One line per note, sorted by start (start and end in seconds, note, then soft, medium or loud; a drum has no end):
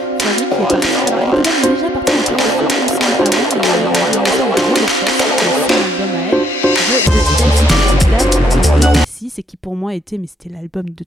0.00 5.82 C4 medium
0.00 5.83 F#4 medium
0.00 5.83 D5 medium
0.00 5.83 F5 medium
0.20 snare medium
0.20 closed hi-hat medium
0.38 closed hi-hat medium
0.51 1.43 F#1 loud
0.70 0.79 D4 medium
0.70 0.79 F4 medium
0.70 0.79 F#4 medium
0.70 0.79 C5 medium
0.70 closed hi-hat soft
0.82 snare medium
0.82 closed hi-hat medium
1.07 closed hi-hat medium
1.32 1.42 D4 medium
1.32 1.42 F4 medium
1.32 1.42 F#4 medium
1.32 1.42 C5 loud
1.45 snare medium
1.45 closed hi-hat medium
1.63 1.73 D4 medium
1.63 1.73 F4 medium
1.63 1.73 F#4 medium
1.63 1.73 C5 loud
1.63 closed hi-hat medium
2.07 2.37 D2 medium
2.07 2.21 D4 loud
2.07 2.21 F4 medium
2.07 2.21 F#4 medium
2.07 2.21 C5 loud
2.07 snare medium
2.07 closed hi-hat medium
2.26 closed hi-hat medium
2.38 2.68 D2 loud
2.38 snare medium
2.70 3.62 F#1 loud
2.70 snare medium
2.70 closed hi-hat medium
2.88 closed hi-hat medium
3.01 snare medium
3.19 3.35 D4 medium
3.19 3.35 F4 medium
3.19 3.35 F#4 medium
3.19 3.35 C5 loud
3.26 closed hi-hat soft
3.32 snare medium
3.32 closed hi-hat medium
3.51 closed hi-hat soft
3.63 4.24 D2 medium
3.63 snare medium
3.95 snare medium
3.95 closed hi-hat medium
4.13 closed hi-hat medium
4.25 4.86 C2 loud
4.25 snare medium
4.57 4.78 D4 loud
4.57 4.78 F4 medium
4.57 4.78 F#4 medium
4.57 4.78 C5 loud
4.57 snare medium
4.57 closed hi-hat medium
4.76 snare medium
4.76 closed hi-hat medium
4.88 snare loud
5.07 snare medium
5.19 5.67 D2 medium
5.19 snare loud
5.19 closed hi-hat medium
5.38 snare medium
5.38 closed hi-hat soft
5.69 5.82 F#1 loud
5.69 5.79 D4 medium
5.69 5.79 F4 medium
5.69 5.79 F#4 medium
5.69 5.79 C5 medium
5.69 snare medium
5.69 closed hi-hat soft
5.82 reverse cymbal medium
6.32 6.42 D4 medium
6.32 6.42 F4 medium
6.32 6.42 F#4 medium
6.32 6.42 C5 loud
6.63 6.73 D4 loud
6.63 6.73 F4 medium
6.63 6.73 F#4 medium
6.63 6.73 C5 loud
6.63 high tom medium
6.76 snare medium
6.95 mid tom medium
7.07 7.37 D2 loud
7.07 9.04 C4 medium
7.07 7.21 D4 loud
7.07 7.21 F4 medium
7.07 7.21 F#4 medium
7.07 7.21 C5 loud
7.07 7.20 C5 medium
7.07 kick loud
7.07 closed hi-hat medium
7.07 crash loud
7.07 downlifter medium
7.07 shaker soft
7.26 7.34 C5 medium
7.26 shaker soft
7.38 7.68 D2 loud
7.38 closed hi-hat medium
7.38 shaker medium
7.53 9.04 F#4 medium
7.53 shaker soft
7.70 8.35 F#1 loud
7.70 7.91 D5 medium
7.70 snare loud
7.70 closed hi-hat medium
7.70 shaker soft
7.88 shaker soft
8.01 kick loud
8.01 shaker medium
8.20 8.36 D4 medium
8.20 8.36 F4 medium
8.20 8.36 F#4 medium
8.20 8.36 C5 loud
8.20 shaker soft
8.30 9.04 D5 medium
8.30 closed hi-hat medium
8.30 shaker soft
8.35 8.61 F1 loud
8.51 shaker soft
8.64 9.04 D2 medium
8.64 shaker medium
8.82 8.90 F#5 medium
8.82 closed hi-hat medium
8.82 shaker soft
8.94 9.04 F#5 medium
8.94 snare loud
8.94 closed hi-hat medium
8.94 shaker soft